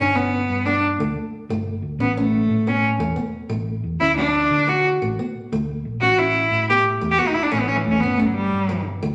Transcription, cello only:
0.00 0.16 C#4 medium
0.15 0.67 B3 medium
0.65 0.83 D4 medium
2.01 2.16 B3 medium
2.18 2.69 A3 medium
2.68 2.84 C#4 medium
4.00 4.16 E4 loud
4.16 4.70 D4 loud
4.69 4.85 F#4 medium
6.01 6.20 F#4 medium
6.18 6.68 E4 medium
6.69 6.79 G4 medium
7.11 7.20 G4 medium
7.18 7.29 F#4 medium
7.28 7.35 D#4 medium
7.34 7.44 E4 medium
7.43 7.53 D4 medium
7.51 7.61 C#4 medium
7.60 7.69 B3 medium
7.68 7.77 C#4 medium
7.76 7.86 E3 medium
7.84 7.93 A3 medium
7.91 8.02 C#4 medium
8.00 8.19 B3 medium
8.17 8.28 A3 medium
8.27 8.34 F#3 medium
8.35 8.82 G3 medium

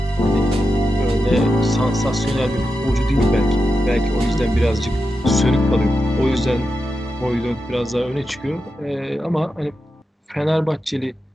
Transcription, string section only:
0.00 5.22 G4 medium
0.00 1.35 F5 medium
0.00 5.21 B5 medium
1.33 3.15 C#5 medium
3.19 5.23 F5 medium
5.29 8.63 D4 medium
5.29 8.61 A4 soft
5.29 8.64 E5 medium

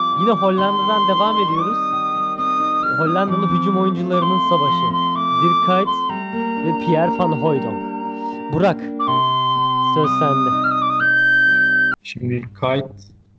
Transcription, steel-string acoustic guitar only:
0.00 0.57 F3 soft
0.00 0.11 G3 soft
0.00 0.35 C4 soft
0.00 0.66 F4 soft
0.12 0.81 G3 soft
0.35 1.02 C4 soft
0.58 1.91 D#3 medium
0.81 1.46 G3 soft
1.03 1.70 C4 soft
1.26 2.58 D#4 soft
1.47 2.13 G3 soft
1.70 2.37 C4 soft
1.92 3.27 D#3 medium
2.14 2.81 G3 soft
2.38 3.04 C4 soft
2.60 3.36 D#4 soft
2.82 3.36 G3 soft
3.05 3.50 C4 soft
3.27 4.66 F3 medium
3.50 4.19 C4 soft
3.73 4.42 A3 soft
3.97 5.37 F4 medium
4.20 4.89 C4 medium
4.43 5.13 A3 soft
4.67 6.08 F3 medium
4.90 5.61 C4 soft
5.15 5.85 A3 medium
5.38 6.18 F4 medium
5.62 6.18 C4 soft
5.86 6.19 A3 soft
6.09 7.55 G3 medium
6.33 7.04 A#3 soft
6.56 7.27 D4 soft
6.81 8.32 G4 soft
7.05 7.79 A#3 soft
7.28 8.04 D4 soft
7.55 10.04 G3 soft
7.80 8.56 A#3 soft
8.05 8.81 D4 soft
8.32 10.52 G4 soft
8.57 9.16 A#3 soft
8.82 9.16 D4 soft
9.07 11.93 C3 medium
9.56 11.00 C4 soft
10.04 11.45 G3 soft
10.52 11.94 D#4 soft
11.00 11.94 C4 soft
11.46 11.94 G3 soft

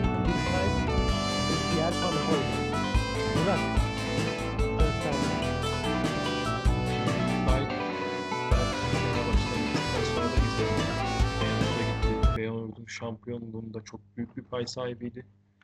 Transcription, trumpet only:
0.27 0.84 B4 loud
0.90 1.88 D5 loud
1.92 2.36 D5 loud
2.34 2.75 A4 loud
2.73 2.97 B4 loud
2.95 3.16 C5 loud
3.17 3.38 C5 medium
3.37 3.78 B4 loud
3.78 4.57 A4 loud
4.80 5.09 A4 loud
5.11 5.40 B4 medium
5.42 5.62 G4 medium
5.64 5.87 A4 loud
5.86 6.03 G4 medium
6.04 6.69 G4 loud
6.68 7.68 A4 medium
7.68 7.91 G4 medium
7.90 8.53 B4 medium
8.52 8.74 D5 loud
8.73 9.15 B4 loud
9.14 9.35 A4 loud
9.35 9.79 A4 loud
9.78 9.98 B4 loud
9.97 10.21 G4 medium
10.19 10.40 E4 medium
10.39 10.63 G4 medium
10.62 11.04 E4 loud
11.03 11.25 F#4 medium
11.23 11.42 G4 loud
11.44 11.62 G4 medium
11.64 12.06 A4 loud

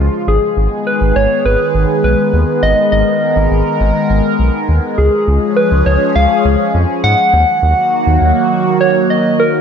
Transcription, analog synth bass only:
0.28 0.38 G#1 loud
0.57 0.68 G#1 loud
1.01 1.12 G#1 medium
1.16 1.27 G#1 loud
1.45 1.56 G#1 loud
1.74 1.85 G#1 loud
2.04 2.15 B1 medium
2.33 2.44 D#2 loud
2.63 2.74 G#1 loud
2.92 3.03 G#1 medium
3.36 3.47 G#1 medium
3.51 3.62 G#1 loud
3.80 3.91 G#1 loud
4.10 4.21 G#1 loud
4.39 4.50 B1 medium
4.69 4.80 D#2 medium
4.98 5.09 C#2 loud
5.28 5.38 C#2 loud
5.71 5.82 C#2 medium
5.86 5.97 C#2 loud
6.16 6.27 C#2 loud
6.45 6.56 C#2 loud
6.74 6.85 F2 medium
7.04 7.15 G#2 medium
7.33 7.44 D#2 loud
7.63 7.74 D#2 loud
8.07 8.18 D#2 loud
8.21 8.32 D#2 loud

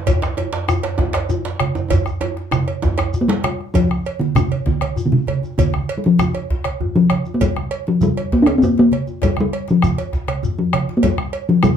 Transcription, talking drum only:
3.21 3.30 A#3 medium
3.28 3.75 G3 loud
3.74 4.21 F3 medium
4.19 4.35 D3 medium
4.36 4.64 C3 medium
4.66 5.06 D3 medium
5.06 5.14 D3 medium
5.12 5.59 C3 medium
5.58 5.99 D3 medium
5.97 6.08 G3 medium
6.06 6.39 F3 medium
6.96 7.32 F3 medium
7.34 7.43 A#3 medium
7.41 7.71 G3 medium
7.88 8.04 F3 medium
8.03 8.35 G3 medium
8.33 8.44 A#3 medium
8.42 8.49 D4 medium
8.47 8.58 C4 medium
8.58 8.65 C4 medium
8.64 8.78 A#3 medium
8.79 9.26 A#3 medium
9.24 9.38 G3 medium
9.40 9.72 G3 medium
9.71 10.30 F3 medium
10.59 10.99 F3 medium
10.97 11.05 A#3 medium
11.04 11.48 G3 medium
11.49 11.65 F3 medium
11.63 11.76 G3 medium

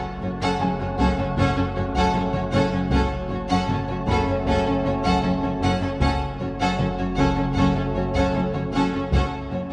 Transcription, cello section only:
0.21 0.29 F#2 medium
0.41 0.49 F#2 medium
0.60 0.68 F#2 medium
0.80 0.88 F#2 medium
0.99 1.07 F#2 loud
1.19 1.26 F#2 medium
1.39 1.46 F#2 medium
1.57 1.65 F#2 medium
1.76 1.84 F#2 medium
1.95 2.03 F#2 loud
2.15 2.22 F#2 medium
2.33 2.41 F#2 medium
2.52 2.60 F#2 medium
2.72 2.80 F#2 medium
2.91 2.99 F#2 medium
3.31 3.39 F#2 medium
3.51 3.59 F#2 loud
3.70 3.78 F#2 medium
3.90 3.98 F#2 medium
4.09 4.16 F#2 loud
4.29 4.36 F#2 medium
4.48 4.55 F#2 medium
4.67 4.75 F#2 medium
4.86 4.94 F#2 medium
5.06 5.14 F#2 medium
5.25 5.33 F#2 medium
5.44 5.52 F#2 medium
5.64 5.71 F#2 loud
5.82 5.90 F#2 medium
6.02 6.10 F#2 medium
6.41 6.49 F#2 medium
6.60 6.68 F#2 medium
6.79 6.87 F#2 medium
6.99 7.07 F#2 medium
7.18 7.26 F#2 medium
7.37 7.45 F#2 medium
7.57 7.64 F#2 medium
7.76 7.84 F#2 medium
7.96 8.04 F#2 medium
8.16 8.24 F#2 medium
8.35 8.43 F#2 medium
8.55 8.63 F#2 medium
8.75 8.82 F#2 medium
8.95 9.02 F#2 medium
9.14 9.21 F#2 medium
9.53 9.61 F#2 medium

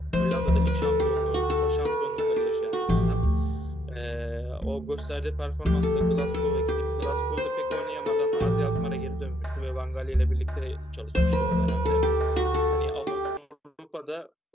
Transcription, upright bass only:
0.13 0.46 D2 medium
0.47 1.82 D2 medium
2.89 3.21 A1 medium
3.23 4.58 D2 medium
4.62 5.62 D2 medium
5.65 5.98 D2 medium
6.00 7.35 D2 medium
8.41 8.74 A1 medium
8.76 10.10 D2 medium
10.14 11.14 D2 medium
11.17 11.49 D2 medium
11.51 12.86 D2 medium

